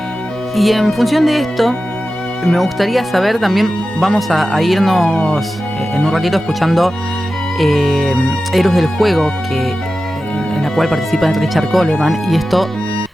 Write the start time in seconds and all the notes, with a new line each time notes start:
Already playing: B2 F#3 D#4 F#5
0.28 B3 F#4 D#5
0.77 F#3 D#4
1.19 B3 F#4 E5
1.64 F#3 D#4 F#5
2.07 B3 F#4
2.53 F#3 D#4
2.95 B3 F#4 G#5
3.38 G#2 G#3 E4 A#5
3.82 B3 G#4
4.26 G#3 E4
4.71 B3 G#4 G#5
5.15 G#3 E4 F#5
5.57 B3 G#4 F#5
6.03 G#3 E4
6.47 B3 G#4 G#5
6.89 F#2 A#3 F#4 A#5
7.30 C#4 A#4 B5
7.73 A#3 F#4 A#5
8.15 C#4 A#4
8.55 A#3 F#4 G#5
8.95 C#4 A#4 F#5
9.37 A#3 F#4
9.81 C#4 A#4 E5
10.21 G#2 G#3 D#4 F#5
10.62 B3 F#4 E5
11.04 G#3 D#4
11.48 B3 F#4 F#5
11.88 G#3 D#4 G#5
12.33 B3 F#4
12.74 G#3 D#4 A#5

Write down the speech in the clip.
Y en función de esto, me gustaría saber también, vamos a, irnos eh, en un ratito escuchando eh, Héroes del Juego, que, en, la cual participa Richard Coleman, y esto